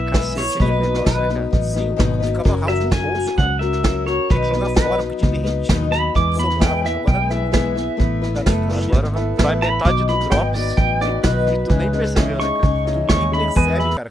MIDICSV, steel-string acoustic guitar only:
0, 0, Header, 1, 2, 480
1, 0, Start_track
1, 0, Tempo, 462820
1, 621, Time_signature, 4, 2, 24, 8
1, 14489, End_track
2, 0, Start_track
2, 0, Title_t, "Steel-string acoustic guitar"
2, 0, Program_c, 0, 25
2, 0, Note_on_c, 0, 59, 41
2, 0, Note_on_c, 0, 64, 51
2, 0, Note_on_c, 0, 71, 49
2, 130, Note_off_c, 0, 59, 0
2, 132, Note_on_c, 0, 52, 72
2, 135, Note_off_c, 0, 71, 0
2, 140, Note_on_c, 0, 56, 72
2, 142, Note_off_c, 0, 64, 0
2, 143, Note_on_c, 0, 59, 77
2, 153, Note_on_c, 0, 64, 83
2, 153, Note_on_c, 0, 71, 82
2, 375, Note_off_c, 0, 71, 0
2, 376, Note_off_c, 0, 52, 0
2, 380, Note_off_c, 0, 56, 0
2, 382, Note_off_c, 0, 59, 0
2, 387, Note_off_c, 0, 64, 0
2, 388, Note_on_c, 0, 71, 49
2, 404, Note_on_c, 0, 64, 44
2, 411, Note_on_c, 0, 59, 41
2, 616, Note_off_c, 0, 59, 0
2, 620, Note_on_c, 0, 47, 68
2, 624, Note_off_c, 0, 71, 0
2, 626, Note_on_c, 0, 51, 71
2, 628, Note_on_c, 0, 59, 76
2, 629, Note_on_c, 0, 54, 76
2, 632, Note_off_c, 0, 64, 0
2, 637, Note_on_c, 0, 63, 69
2, 639, Note_on_c, 0, 71, 82
2, 839, Note_off_c, 0, 71, 0
2, 849, Note_off_c, 0, 63, 0
2, 851, Note_on_c, 0, 71, 48
2, 860, Note_off_c, 0, 47, 0
2, 862, Note_off_c, 0, 59, 0
2, 862, Note_on_c, 0, 63, 49
2, 864, Note_off_c, 0, 51, 0
2, 865, Note_off_c, 0, 54, 0
2, 875, Note_on_c, 0, 59, 40
2, 880, Note_on_c, 0, 54, 39
2, 1075, Note_off_c, 0, 54, 0
2, 1083, Note_off_c, 0, 59, 0
2, 1084, Note_on_c, 0, 47, 74
2, 1088, Note_on_c, 0, 51, 66
2, 1088, Note_on_c, 0, 54, 68
2, 1090, Note_off_c, 0, 63, 0
2, 1090, Note_off_c, 0, 71, 0
2, 1095, Note_on_c, 0, 59, 74
2, 1102, Note_on_c, 0, 63, 76
2, 1102, Note_on_c, 0, 71, 78
2, 1324, Note_off_c, 0, 71, 0
2, 1332, Note_off_c, 0, 47, 0
2, 1333, Note_off_c, 0, 63, 0
2, 1334, Note_off_c, 0, 54, 0
2, 1335, Note_off_c, 0, 51, 0
2, 1337, Note_on_c, 0, 71, 47
2, 1338, Note_off_c, 0, 59, 0
2, 1346, Note_on_c, 0, 63, 51
2, 1350, Note_on_c, 0, 59, 43
2, 1361, Note_on_c, 0, 54, 42
2, 1549, Note_off_c, 0, 54, 0
2, 1562, Note_on_c, 0, 54, 60
2, 1566, Note_off_c, 0, 59, 0
2, 1571, Note_off_c, 0, 63, 0
2, 1578, Note_on_c, 0, 59, 67
2, 1579, Note_off_c, 0, 71, 0
2, 1584, Note_on_c, 0, 63, 66
2, 1598, Note_on_c, 0, 71, 69
2, 1786, Note_off_c, 0, 71, 0
2, 1799, Note_on_c, 0, 71, 51
2, 1802, Note_off_c, 0, 63, 0
2, 1811, Note_off_c, 0, 54, 0
2, 1811, Note_off_c, 0, 59, 0
2, 1814, Note_on_c, 0, 63, 55
2, 1823, Note_on_c, 0, 59, 51
2, 1829, Note_on_c, 0, 54, 51
2, 2038, Note_on_c, 0, 47, 95
2, 2040, Note_off_c, 0, 59, 0
2, 2041, Note_off_c, 0, 54, 0
2, 2042, Note_on_c, 0, 51, 86
2, 2044, Note_off_c, 0, 63, 0
2, 2050, Note_off_c, 0, 71, 0
2, 2053, Note_on_c, 0, 59, 85
2, 2054, Note_on_c, 0, 54, 82
2, 2057, Note_on_c, 0, 63, 89
2, 2062, Note_on_c, 0, 71, 93
2, 2265, Note_off_c, 0, 71, 0
2, 2277, Note_on_c, 0, 71, 59
2, 2280, Note_off_c, 0, 63, 0
2, 2287, Note_off_c, 0, 59, 0
2, 2289, Note_off_c, 0, 47, 0
2, 2291, Note_off_c, 0, 51, 0
2, 2293, Note_on_c, 0, 63, 56
2, 2297, Note_off_c, 0, 54, 0
2, 2299, Note_on_c, 0, 59, 53
2, 2310, Note_on_c, 0, 54, 52
2, 2513, Note_off_c, 0, 54, 0
2, 2526, Note_on_c, 0, 54, 89
2, 2529, Note_off_c, 0, 71, 0
2, 2531, Note_off_c, 0, 59, 0
2, 2535, Note_on_c, 0, 61, 85
2, 2537, Note_off_c, 0, 63, 0
2, 2545, Note_on_c, 0, 66, 79
2, 2547, Note_on_c, 0, 70, 82
2, 2753, Note_off_c, 0, 70, 0
2, 2766, Note_on_c, 0, 70, 55
2, 2770, Note_off_c, 0, 66, 0
2, 2773, Note_off_c, 0, 54, 0
2, 2778, Note_off_c, 0, 61, 0
2, 2782, Note_on_c, 0, 66, 48
2, 2794, Note_on_c, 0, 61, 40
2, 3003, Note_off_c, 0, 61, 0
2, 3004, Note_on_c, 0, 54, 72
2, 3010, Note_off_c, 0, 66, 0
2, 3013, Note_off_c, 0, 70, 0
2, 3016, Note_on_c, 0, 61, 71
2, 3022, Note_on_c, 0, 66, 76
2, 3029, Note_on_c, 0, 70, 77
2, 3249, Note_off_c, 0, 70, 0
2, 3252, Note_off_c, 0, 54, 0
2, 3258, Note_off_c, 0, 61, 0
2, 3261, Note_off_c, 0, 66, 0
2, 3262, Note_on_c, 0, 70, 52
2, 3279, Note_on_c, 0, 66, 53
2, 3287, Note_on_c, 0, 61, 40
2, 3498, Note_off_c, 0, 61, 0
2, 3498, Note_on_c, 0, 54, 61
2, 3501, Note_off_c, 0, 70, 0
2, 3502, Note_off_c, 0, 66, 0
2, 3510, Note_on_c, 0, 61, 61
2, 3515, Note_on_c, 0, 66, 60
2, 3533, Note_on_c, 0, 70, 61
2, 3729, Note_off_c, 0, 70, 0
2, 3739, Note_off_c, 0, 54, 0
2, 3741, Note_on_c, 0, 70, 51
2, 3745, Note_off_c, 0, 61, 0
2, 3747, Note_off_c, 0, 66, 0
2, 3758, Note_on_c, 0, 66, 47
2, 3777, Note_on_c, 0, 61, 43
2, 3972, Note_off_c, 0, 61, 0
2, 3974, Note_on_c, 0, 54, 76
2, 3979, Note_off_c, 0, 66, 0
2, 3981, Note_off_c, 0, 70, 0
2, 3984, Note_on_c, 0, 61, 81
2, 3991, Note_on_c, 0, 66, 77
2, 3992, Note_on_c, 0, 70, 94
2, 4197, Note_off_c, 0, 70, 0
2, 4209, Note_on_c, 0, 70, 51
2, 4212, Note_off_c, 0, 66, 0
2, 4217, Note_off_c, 0, 54, 0
2, 4222, Note_off_c, 0, 61, 0
2, 4224, Note_on_c, 0, 66, 47
2, 4242, Note_on_c, 0, 61, 42
2, 4450, Note_on_c, 0, 47, 69
2, 4455, Note_off_c, 0, 70, 0
2, 4456, Note_on_c, 0, 51, 76
2, 4457, Note_on_c, 0, 54, 76
2, 4459, Note_off_c, 0, 61, 0
2, 4462, Note_off_c, 0, 66, 0
2, 4463, Note_on_c, 0, 59, 70
2, 4471, Note_on_c, 0, 63, 76
2, 4474, Note_on_c, 0, 71, 85
2, 4674, Note_off_c, 0, 71, 0
2, 4686, Note_off_c, 0, 63, 0
2, 4686, Note_on_c, 0, 71, 48
2, 4695, Note_off_c, 0, 47, 0
2, 4698, Note_off_c, 0, 51, 0
2, 4698, Note_on_c, 0, 63, 45
2, 4699, Note_off_c, 0, 54, 0
2, 4701, Note_off_c, 0, 59, 0
2, 4713, Note_on_c, 0, 59, 48
2, 4715, Note_on_c, 0, 54, 41
2, 4916, Note_off_c, 0, 54, 0
2, 4921, Note_on_c, 0, 47, 67
2, 4927, Note_off_c, 0, 59, 0
2, 4929, Note_off_c, 0, 63, 0
2, 4929, Note_on_c, 0, 54, 77
2, 4930, Note_on_c, 0, 51, 70
2, 4933, Note_off_c, 0, 71, 0
2, 4939, Note_on_c, 0, 59, 78
2, 4942, Note_on_c, 0, 63, 77
2, 4943, Note_on_c, 0, 71, 90
2, 5155, Note_off_c, 0, 71, 0
2, 5162, Note_off_c, 0, 63, 0
2, 5167, Note_on_c, 0, 71, 51
2, 5170, Note_off_c, 0, 47, 0
2, 5174, Note_off_c, 0, 54, 0
2, 5174, Note_on_c, 0, 63, 43
2, 5175, Note_off_c, 0, 51, 0
2, 5177, Note_off_c, 0, 59, 0
2, 5190, Note_on_c, 0, 59, 45
2, 5191, Note_on_c, 0, 54, 45
2, 5388, Note_off_c, 0, 54, 0
2, 5400, Note_off_c, 0, 59, 0
2, 5400, Note_on_c, 0, 54, 66
2, 5407, Note_off_c, 0, 63, 0
2, 5413, Note_off_c, 0, 71, 0
2, 5413, Note_on_c, 0, 59, 63
2, 5419, Note_on_c, 0, 63, 68
2, 5427, Note_on_c, 0, 71, 68
2, 5629, Note_off_c, 0, 71, 0
2, 5638, Note_off_c, 0, 63, 0
2, 5642, Note_on_c, 0, 71, 61
2, 5650, Note_off_c, 0, 54, 0
2, 5650, Note_on_c, 0, 63, 50
2, 5651, Note_off_c, 0, 59, 0
2, 5663, Note_on_c, 0, 59, 45
2, 5671, Note_on_c, 0, 54, 43
2, 5891, Note_off_c, 0, 71, 0
2, 5895, Note_off_c, 0, 63, 0
2, 5896, Note_off_c, 0, 54, 0
2, 5900, Note_on_c, 0, 47, 87
2, 5901, Note_off_c, 0, 59, 0
2, 5907, Note_on_c, 0, 51, 88
2, 5908, Note_on_c, 0, 54, 80
2, 5914, Note_on_c, 0, 59, 82
2, 5919, Note_on_c, 0, 63, 95
2, 5924, Note_on_c, 0, 71, 103
2, 6118, Note_off_c, 0, 71, 0
2, 6127, Note_off_c, 0, 63, 0
2, 6131, Note_on_c, 0, 71, 52
2, 6139, Note_on_c, 0, 63, 51
2, 6140, Note_off_c, 0, 47, 0
2, 6142, Note_off_c, 0, 59, 0
2, 6143, Note_off_c, 0, 51, 0
2, 6144, Note_off_c, 0, 54, 0
2, 6155, Note_on_c, 0, 59, 47
2, 6166, Note_on_c, 0, 54, 41
2, 6369, Note_off_c, 0, 54, 0
2, 6370, Note_on_c, 0, 52, 66
2, 6372, Note_off_c, 0, 59, 0
2, 6374, Note_on_c, 0, 56, 80
2, 6375, Note_off_c, 0, 71, 0
2, 6380, Note_off_c, 0, 63, 0
2, 6384, Note_on_c, 0, 59, 75
2, 6384, Note_on_c, 0, 64, 81
2, 6391, Note_on_c, 0, 71, 84
2, 6580, Note_off_c, 0, 71, 0
2, 6592, Note_on_c, 0, 71, 49
2, 6595, Note_off_c, 0, 64, 0
2, 6608, Note_off_c, 0, 59, 0
2, 6608, Note_on_c, 0, 64, 45
2, 6615, Note_off_c, 0, 52, 0
2, 6617, Note_off_c, 0, 56, 0
2, 6621, Note_on_c, 0, 59, 42
2, 6833, Note_on_c, 0, 52, 66
2, 6834, Note_off_c, 0, 59, 0
2, 6835, Note_on_c, 0, 56, 67
2, 6837, Note_off_c, 0, 64, 0
2, 6846, Note_off_c, 0, 71, 0
2, 6846, Note_on_c, 0, 59, 72
2, 6849, Note_on_c, 0, 64, 72
2, 6857, Note_on_c, 0, 71, 74
2, 7062, Note_off_c, 0, 71, 0
2, 7075, Note_on_c, 0, 71, 48
2, 7085, Note_off_c, 0, 64, 0
2, 7086, Note_off_c, 0, 52, 0
2, 7087, Note_off_c, 0, 56, 0
2, 7093, Note_off_c, 0, 59, 0
2, 7097, Note_on_c, 0, 64, 46
2, 7111, Note_on_c, 0, 59, 43
2, 7318, Note_off_c, 0, 59, 0
2, 7322, Note_on_c, 0, 56, 54
2, 7327, Note_off_c, 0, 64, 0
2, 7327, Note_off_c, 0, 71, 0
2, 7331, Note_on_c, 0, 59, 56
2, 7339, Note_on_c, 0, 64, 63
2, 7347, Note_on_c, 0, 71, 62
2, 7548, Note_off_c, 0, 71, 0
2, 7560, Note_on_c, 0, 71, 51
2, 7566, Note_off_c, 0, 64, 0
2, 7571, Note_off_c, 0, 56, 0
2, 7575, Note_off_c, 0, 59, 0
2, 7578, Note_on_c, 0, 64, 46
2, 7592, Note_on_c, 0, 59, 44
2, 7793, Note_off_c, 0, 59, 0
2, 7793, Note_off_c, 0, 64, 0
2, 7794, Note_on_c, 0, 52, 74
2, 7800, Note_off_c, 0, 71, 0
2, 7800, Note_on_c, 0, 56, 86
2, 7805, Note_on_c, 0, 64, 79
2, 7806, Note_on_c, 0, 59, 80
2, 7812, Note_on_c, 0, 71, 84
2, 8016, Note_off_c, 0, 71, 0
2, 8028, Note_on_c, 0, 71, 49
2, 8032, Note_off_c, 0, 64, 0
2, 8045, Note_off_c, 0, 59, 0
2, 8045, Note_on_c, 0, 64, 51
2, 8047, Note_off_c, 0, 52, 0
2, 8050, Note_off_c, 0, 56, 0
2, 8057, Note_on_c, 0, 59, 44
2, 8262, Note_off_c, 0, 59, 0
2, 8265, Note_on_c, 0, 57, 72
2, 8271, Note_off_c, 0, 64, 0
2, 8275, Note_on_c, 0, 59, 78
2, 8278, Note_off_c, 0, 71, 0
2, 8283, Note_on_c, 0, 64, 65
2, 8290, Note_on_c, 0, 71, 73
2, 8508, Note_off_c, 0, 71, 0
2, 8519, Note_off_c, 0, 64, 0
2, 8520, Note_on_c, 0, 71, 57
2, 8522, Note_off_c, 0, 57, 0
2, 8527, Note_off_c, 0, 59, 0
2, 8531, Note_on_c, 0, 64, 52
2, 8548, Note_on_c, 0, 59, 48
2, 8765, Note_off_c, 0, 59, 0
2, 8770, Note_off_c, 0, 71, 0
2, 8773, Note_on_c, 0, 57, 81
2, 8775, Note_off_c, 0, 64, 0
2, 8777, Note_on_c, 0, 59, 77
2, 8786, Note_on_c, 0, 64, 84
2, 8791, Note_on_c, 0, 71, 84
2, 9011, Note_off_c, 0, 71, 0
2, 9016, Note_off_c, 0, 57, 0
2, 9018, Note_off_c, 0, 59, 0
2, 9023, Note_off_c, 0, 64, 0
2, 9023, Note_on_c, 0, 71, 59
2, 9043, Note_on_c, 0, 64, 48
2, 9051, Note_on_c, 0, 59, 49
2, 9257, Note_off_c, 0, 59, 0
2, 9257, Note_on_c, 0, 57, 69
2, 9261, Note_off_c, 0, 71, 0
2, 9265, Note_off_c, 0, 64, 0
2, 9269, Note_on_c, 0, 59, 72
2, 9277, Note_on_c, 0, 64, 68
2, 9288, Note_on_c, 0, 71, 69
2, 9487, Note_off_c, 0, 71, 0
2, 9498, Note_off_c, 0, 57, 0
2, 9500, Note_on_c, 0, 71, 60
2, 9504, Note_off_c, 0, 59, 0
2, 9505, Note_off_c, 0, 64, 0
2, 9517, Note_on_c, 0, 64, 57
2, 9529, Note_on_c, 0, 59, 54
2, 9724, Note_off_c, 0, 59, 0
2, 9727, Note_off_c, 0, 64, 0
2, 9730, Note_on_c, 0, 57, 77
2, 9735, Note_off_c, 0, 71, 0
2, 9736, Note_on_c, 0, 59, 87
2, 9740, Note_on_c, 0, 64, 102
2, 9747, Note_on_c, 0, 71, 84
2, 9954, Note_off_c, 0, 71, 0
2, 9966, Note_off_c, 0, 64, 0
2, 9966, Note_on_c, 0, 71, 52
2, 9974, Note_off_c, 0, 57, 0
2, 9978, Note_off_c, 0, 59, 0
2, 9979, Note_on_c, 0, 64, 49
2, 9996, Note_on_c, 0, 59, 41
2, 10212, Note_off_c, 0, 71, 0
2, 10212, Note_on_c, 0, 47, 70
2, 10215, Note_off_c, 0, 59, 0
2, 10219, Note_off_c, 0, 64, 0
2, 10220, Note_on_c, 0, 51, 67
2, 10222, Note_on_c, 0, 54, 75
2, 10227, Note_on_c, 0, 59, 77
2, 10230, Note_on_c, 0, 63, 73
2, 10235, Note_on_c, 0, 71, 83
2, 10451, Note_off_c, 0, 71, 0
2, 10456, Note_off_c, 0, 47, 0
2, 10459, Note_off_c, 0, 51, 0
2, 10460, Note_off_c, 0, 54, 0
2, 10463, Note_off_c, 0, 59, 0
2, 10464, Note_off_c, 0, 63, 0
2, 10464, Note_on_c, 0, 71, 50
2, 10475, Note_on_c, 0, 63, 50
2, 10486, Note_on_c, 0, 59, 47
2, 10494, Note_on_c, 0, 54, 42
2, 10698, Note_off_c, 0, 54, 0
2, 10698, Note_on_c, 0, 47, 76
2, 10700, Note_off_c, 0, 59, 0
2, 10701, Note_off_c, 0, 71, 0
2, 10705, Note_on_c, 0, 51, 72
2, 10707, Note_off_c, 0, 63, 0
2, 10711, Note_on_c, 0, 54, 69
2, 10713, Note_on_c, 0, 59, 80
2, 10719, Note_on_c, 0, 63, 77
2, 10723, Note_on_c, 0, 71, 76
2, 10926, Note_off_c, 0, 71, 0
2, 10936, Note_off_c, 0, 63, 0
2, 10938, Note_off_c, 0, 47, 0
2, 10939, Note_on_c, 0, 71, 51
2, 10942, Note_off_c, 0, 51, 0
2, 10942, Note_off_c, 0, 59, 0
2, 10945, Note_off_c, 0, 54, 0
2, 10948, Note_on_c, 0, 63, 48
2, 10955, Note_on_c, 0, 59, 48
2, 10967, Note_on_c, 0, 54, 41
2, 11161, Note_off_c, 0, 54, 0
2, 11173, Note_off_c, 0, 59, 0
2, 11174, Note_on_c, 0, 54, 55
2, 11179, Note_off_c, 0, 71, 0
2, 11183, Note_off_c, 0, 63, 0
2, 11186, Note_on_c, 0, 59, 62
2, 11197, Note_on_c, 0, 63, 61
2, 11206, Note_on_c, 0, 71, 57
2, 11401, Note_off_c, 0, 71, 0
2, 11410, Note_off_c, 0, 63, 0
2, 11414, Note_on_c, 0, 71, 54
2, 11416, Note_off_c, 0, 54, 0
2, 11422, Note_off_c, 0, 59, 0
2, 11422, Note_on_c, 0, 63, 49
2, 11435, Note_on_c, 0, 59, 39
2, 11445, Note_on_c, 0, 54, 44
2, 11641, Note_off_c, 0, 54, 0
2, 11648, Note_on_c, 0, 47, 77
2, 11651, Note_off_c, 0, 59, 0
2, 11654, Note_on_c, 0, 54, 79
2, 11655, Note_off_c, 0, 63, 0
2, 11656, Note_off_c, 0, 71, 0
2, 11657, Note_on_c, 0, 51, 91
2, 11664, Note_on_c, 0, 59, 81
2, 11668, Note_on_c, 0, 63, 81
2, 11671, Note_on_c, 0, 71, 84
2, 11880, Note_off_c, 0, 71, 0
2, 11887, Note_off_c, 0, 63, 0
2, 11893, Note_off_c, 0, 47, 0
2, 11893, Note_on_c, 0, 71, 49
2, 11896, Note_off_c, 0, 54, 0
2, 11898, Note_off_c, 0, 51, 0
2, 11899, Note_on_c, 0, 63, 44
2, 11901, Note_off_c, 0, 59, 0
2, 11912, Note_on_c, 0, 59, 42
2, 11918, Note_on_c, 0, 54, 41
2, 12128, Note_on_c, 0, 49, 70
2, 12130, Note_off_c, 0, 59, 0
2, 12130, Note_on_c, 0, 52, 83
2, 12132, Note_off_c, 0, 54, 0
2, 12132, Note_off_c, 0, 63, 0
2, 12134, Note_on_c, 0, 61, 85
2, 12136, Note_off_c, 0, 71, 0
2, 12136, Note_on_c, 0, 56, 79
2, 12144, Note_on_c, 0, 63, 78
2, 12144, Note_on_c, 0, 68, 75
2, 12363, Note_off_c, 0, 68, 0
2, 12367, Note_off_c, 0, 63, 0
2, 12373, Note_off_c, 0, 49, 0
2, 12374, Note_off_c, 0, 52, 0
2, 12376, Note_off_c, 0, 61, 0
2, 12376, Note_on_c, 0, 68, 52
2, 12377, Note_off_c, 0, 56, 0
2, 12380, Note_on_c, 0, 63, 54
2, 12393, Note_on_c, 0, 61, 44
2, 12406, Note_on_c, 0, 56, 50
2, 12609, Note_off_c, 0, 56, 0
2, 12612, Note_off_c, 0, 61, 0
2, 12612, Note_off_c, 0, 63, 0
2, 12612, Note_on_c, 0, 49, 72
2, 12617, Note_off_c, 0, 68, 0
2, 12619, Note_on_c, 0, 52, 78
2, 12621, Note_on_c, 0, 56, 88
2, 12624, Note_on_c, 0, 63, 84
2, 12625, Note_on_c, 0, 61, 80
2, 12633, Note_on_c, 0, 68, 89
2, 12833, Note_off_c, 0, 68, 0
2, 12846, Note_on_c, 0, 68, 54
2, 12848, Note_off_c, 0, 63, 0
2, 12855, Note_off_c, 0, 49, 0
2, 12857, Note_off_c, 0, 61, 0
2, 12858, Note_off_c, 0, 52, 0
2, 12860, Note_off_c, 0, 56, 0
2, 12861, Note_on_c, 0, 63, 47
2, 12870, Note_on_c, 0, 61, 41
2, 12881, Note_on_c, 0, 56, 41
2, 13082, Note_off_c, 0, 56, 0
2, 13090, Note_off_c, 0, 61, 0
2, 13092, Note_off_c, 0, 68, 0
2, 13095, Note_on_c, 0, 56, 54
2, 13099, Note_off_c, 0, 63, 0
2, 13102, Note_on_c, 0, 61, 60
2, 13114, Note_on_c, 0, 63, 67
2, 13121, Note_on_c, 0, 68, 65
2, 13332, Note_off_c, 0, 68, 0
2, 13336, Note_off_c, 0, 63, 0
2, 13337, Note_off_c, 0, 56, 0
2, 13340, Note_off_c, 0, 61, 0
2, 13345, Note_on_c, 0, 68, 54
2, 13349, Note_on_c, 0, 63, 52
2, 13357, Note_on_c, 0, 61, 42
2, 13372, Note_on_c, 0, 56, 40
2, 13569, Note_on_c, 0, 49, 78
2, 13570, Note_off_c, 0, 56, 0
2, 13572, Note_off_c, 0, 61, 0
2, 13574, Note_off_c, 0, 68, 0
2, 13574, Note_on_c, 0, 52, 82
2, 13575, Note_off_c, 0, 63, 0
2, 13582, Note_on_c, 0, 56, 78
2, 13585, Note_on_c, 0, 61, 78
2, 13587, Note_on_c, 0, 68, 89
2, 13588, Note_on_c, 0, 63, 77
2, 13800, Note_off_c, 0, 68, 0
2, 13810, Note_off_c, 0, 63, 0
2, 13813, Note_on_c, 0, 68, 50
2, 13814, Note_off_c, 0, 49, 0
2, 13816, Note_off_c, 0, 52, 0
2, 13820, Note_off_c, 0, 56, 0
2, 13821, Note_off_c, 0, 61, 0
2, 13823, Note_on_c, 0, 63, 45
2, 13837, Note_on_c, 0, 61, 45
2, 13839, Note_on_c, 0, 56, 44
2, 14041, Note_off_c, 0, 56, 0
2, 14050, Note_on_c, 0, 52, 64
2, 14053, Note_on_c, 0, 56, 78
2, 14055, Note_off_c, 0, 68, 0
2, 14057, Note_off_c, 0, 61, 0
2, 14061, Note_off_c, 0, 63, 0
2, 14061, Note_on_c, 0, 59, 78
2, 14069, Note_on_c, 0, 68, 79
2, 14070, Note_on_c, 0, 71, 86
2, 14284, Note_off_c, 0, 71, 0
2, 14292, Note_off_c, 0, 68, 0
2, 14294, Note_off_c, 0, 52, 0
2, 14296, Note_off_c, 0, 56, 0
2, 14296, Note_on_c, 0, 71, 52
2, 14300, Note_off_c, 0, 59, 0
2, 14304, Note_on_c, 0, 68, 46
2, 14320, Note_on_c, 0, 59, 38
2, 14489, Note_off_c, 0, 59, 0
2, 14489, Note_off_c, 0, 68, 0
2, 14489, Note_off_c, 0, 71, 0
2, 14489, End_track
0, 0, End_of_file